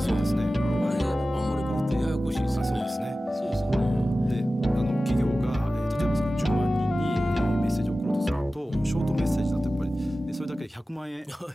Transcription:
0.03 F3 G3 C#4
0.07 A1 A3 B3 D4
0.54 B1 D4
0.75 F3 G3 A3
0.80 B3 D4
1.00 C#2 C4
1.41 C#3 F3 G#3
1.46 C4 D#4
1.67 C#3 F3 G#3
1.71 C4 D#4
1.87 A1 G3 A3 C4
1.92 E4 B4
2.35 B1 G5
2.61 F#5
2.81 E5
3.27 D5
3.52 G1
3.69 A1 C3 E3 G3
3.73 A3 A#3
3.81 B3
4.59 C#3 E3 G3
4.63 A1 A3 B3 C#4
4.89 muted fretless electric bass stroke
5.09 B1
5.54 A1 D4
5.96 A1 D3 E3 F#3
6.01 A3 C4
6.41 G#1 D#3 F#3 G#3
6.46 A#3 C4 F#4
6.91 F4
7.16 F#1
7.33 A1 F3 G3 A3
7.37 B3 D4
8.04 F3 G3 A3
8.08 B3 D4
8.27 C#2
8.53 muted fretless electric bass stroke
8.69 G#1 C#3 F3 G#3
8.73 C4 D#4
8.95 C#3 F3 G#3
8.99 C4 D#4
9.15 A1 E3 G3 C4
9.19 B3 D4
9.64 B1

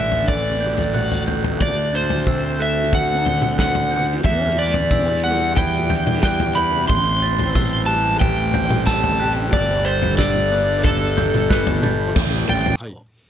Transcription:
Already playing: A1 A2 D3 A3 D4 E5 F#6
0.12 floor tom
0.28 A3 D5, kick, floor tom
0.61 D4 G6
0.78 floor tom
0.94 F#4 F#6, mid tom
1.12 floor tom
1.27 A3 G6, floor tom
1.44 floor tom
1.60 D2 D3 C4 F#4 D5, kick, floor tom
1.93 D3 C5 A6
2.10 floor tom
2.27 C4 E6, kick, mid tom
2.59 A3 E5 F#6
2.92 F#4 F#5, kick, floor tom
3.25 C4 G7, floor tom
3.42 mid tom
3.58 A3 F#5 F#6, kick, snare
3.75 floor tom
3.91 F#4 G6
4.24 E2 E3 E4 G4 E5, kick, floor tom
4.58 E3 D5 B6
4.74 floor tom
4.91 D4 E6, kick, mid tom
5.24 G3 F#5 F#6
5.56 E4 G5, kick, floor tom
5.90 D4 G6, floor tom
6.07 mid tom
6.23 G3 G5 F#6, kick, snare
6.40 floor tom
6.55 E4 B5 G6
6.88 A1 A2 A3 C5 C6, kick, floor tom
7.22 E3 A6
7.39 floor tom
7.55 C4 E6, kick, mid tom
7.86 G3 A5 F#6
8.20 G4 G5, kick, floor tom
8.54 C4 G6, floor tom
8.70 mid tom
8.86 G3 A5 E6, kick, snare
9.04 floor tom
9.19 G4 F#6
9.52 G1 G3 D4 A4 D5, kick, floor tom
9.85 G3 C5 A6
10.03 floor tom
10.18 D4 D5 E6, kick, snare, mid tom
10.51 B3 F#6
10.84 A4, kick, floor tom
11.17 D4 G6, floor tom
11.34 mid tom
11.49 B3 F#6, kick, snare
11.67 floor tom
11.82 A4 G6, mid tom
12.14 A1 A2 A3 E4 G4 C5, kick, floor tom, crash
12.49 A1 G3 G5 A6, floor tom
12.66 floor tom

